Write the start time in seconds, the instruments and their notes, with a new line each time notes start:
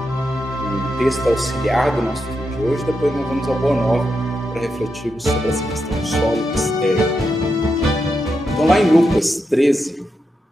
Already playing: harp C3 E4, clarinet G4, viola section G4
0.01 harp G4
0.06 double bass section C2, cello section C3, harp C5, violin section C5 E5, cor anglais E5, flute C6
0.11 french horn section G3 E4
2.48 harp B2
2.52 harp D4
2.57 harp G4
2.61 cello section B2, french horn section D4, viola section G4, clarinet G4, harp D5, violin section D5 G5, cor anglais D5
2.66 double bass section B1, flute B5
5.25 cello section D2, double bass section D2, harp D3, french horn section A3, violin section A4 D5 F#5, viola section A4, concert bass drum, snare, crash
5.38 harp A3
5.47 cello section D2, double bass section D2, harp D4, violin section F#4 A4, viola section A4
5.60 harp F#4
5.69 cello section D2, double bass section D2, viola section A4, violin section A4 D5, harp D5, snare
5.82 harp F#4
5.90 cello section D2, double bass section D2, french horn section D4, violin section F#4 A4 D5, viola section A4, harp F#5, concert bass drum, snare
6.03 harp D6
6.11 cello section D2, double bass section D2, viola section A4, violin section D5 F#5, harp F#5, snare
6.34 harp F#5, snare
6.46 harp D6
6.53 double bass section D2, cello section D2, french horn section F#4, violin section A4 D5 F#5, viola section A4, harp F#5, concert bass drum, snare
6.66 harp D6
6.76 harp D5
6.88 harp F#4
6.97 cello section D2, double bass section D2, harp D4, viola section A4, violin section D5 F#5, snare
7.08 harp A3
7.18 double bass section D2, cello section D2, harp D4, french horn section E4, violin section F#4 A4 E5, viola section A4, concert bass drum, snare
7.31 harp A3
7.41 double bass section D2, cello section D2, harp D4, violin section A4 D5, viola section A4
7.52 harp A3
7.62 double bass section D2, cello section D2, harp D4, violin section F#4 A4, viola section A4
7.72 harp A3
7.82 double bass section D2, cello section D2, harp D3, french horn section D4, viola section B4 D5, violin section D5 G5, concert bass drum, snare
7.94 harp B3
8.04 double bass section D2, cello section D2, harp D4, violin section G4 B4, viola section B4 D5
8.16 harp G4
8.25 double bass section D2, cello section D2, french horn section C#4, viola section B4 D5, harp B4, violin section B4 C#5 D5, snare
8.37 harp D5
8.46 double bass section D2, cello section D2, french horn section B3, viola section B4 D5, violin section B4, harp G5, concert bass drum, snare
8.50 violin section G4
8.58 harp B5
8.68 double bass section D2, cello section D2, viola section B4 D5, violin section D5 G5
8.80 harp B5
8.91 harp G5
9.01 harp B5
9.10 cello section D2, double bass section D2, french horn section G3, violin section G4 B4 D5, viola section B4 D5, harp G5, concert bass drum, snare